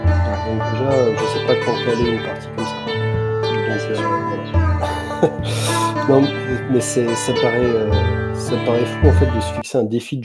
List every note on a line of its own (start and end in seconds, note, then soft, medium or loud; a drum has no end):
0.00 2.31 D2 medium
0.00 0.46 A2 medium
0.00 1.08 D3 medium
0.00 tabla tin medium
0.00 tabla ge medium
0.07 0.86 D4 medium
0.32 0.59 D5 soft
0.32 tabla na medium
0.47 2.94 A2 medium
0.60 0.88 D5 soft
0.60 tabla na medium
0.88 1.18 A4 medium
0.88 tabla ke medium
1.08 1.69 D3 medium
1.17 1.32 B4 medium
1.17 tabla na medium
1.34 1.47 G4 medium
1.45 1.61 A4 medium
1.45 tabla te medium
1.61 1.75 B4 medium
1.69 3.56 D3 medium
1.73 1.88 G4 medium
1.73 tabla te medium
1.88 2.03 B4 medium
1.88 tabla te medium
2.02 2.16 A4 medium
2.02 tabla ke medium
2.16 2.30 G4 medium
2.16 tabla te soft
2.30 4.79 D2 soft
2.30 tabla tin medium
2.58 2.87 B4 medium
2.58 tabla na medium
2.87 3.42 A4 medium
2.87 tabla te medium
2.94 5.39 A2 medium
3.01 tabla te medium
3.14 tabla ke medium
3.29 tabla te medium
3.43 4.01 G4 medium
3.43 tabla na medium
3.56 4.17 D3 soft
3.69 3.96 D5 soft
3.69 tabla te medium
3.97 4.53 E4 medium
3.97 tabla te medium
4.17 6.02 D3 soft
4.27 tabla te medium
4.54 5.34 D4 medium
4.54 tabla tin medium
4.54 tabla ge medium
4.79 7.23 D2 soft
4.79 5.09 D5 soft
4.79 tabla na medium
5.10 tabla na medium
5.39 7.85 A2 medium
5.39 tabla ke medium
5.67 5.95 E4 medium
5.67 tabla na medium
5.94 6.21 D4 medium
5.94 tabla te medium
6.02 6.62 D3 medium
6.22 6.75 G4 medium
6.22 tabla te medium
6.37 tabla te medium
6.51 tabla ke medium
6.62 8.47 D3 soft
6.62 tabla te soft
6.78 7.05 D5 soft
6.78 tabla tin medium
7.06 7.36 B4 medium
7.06 tabla na soft
7.23 9.62 D2 medium
7.34 7.72 A4 medium
7.34 tabla te medium
7.48 tabla te medium
7.62 7.89 D5 soft
7.62 tabla ke soft
7.72 7.92 G4 medium
7.77 tabla te medium
7.86 9.62 A2 medium
7.90 8.48 G4 medium
7.90 tabla na medium
7.90 tabla ge medium
8.18 tabla te medium
8.47 9.09 D3 medium
8.47 9.05 E4 medium
8.47 tabla te medium
8.74 9.00 D5 soft
8.74 tabla te soft
9.02 9.62 D4 medium
9.02 tabla tin medium
9.02 tabla ge medium
9.09 9.62 D3 medium
9.29 tabla na medium
9.57 tabla na medium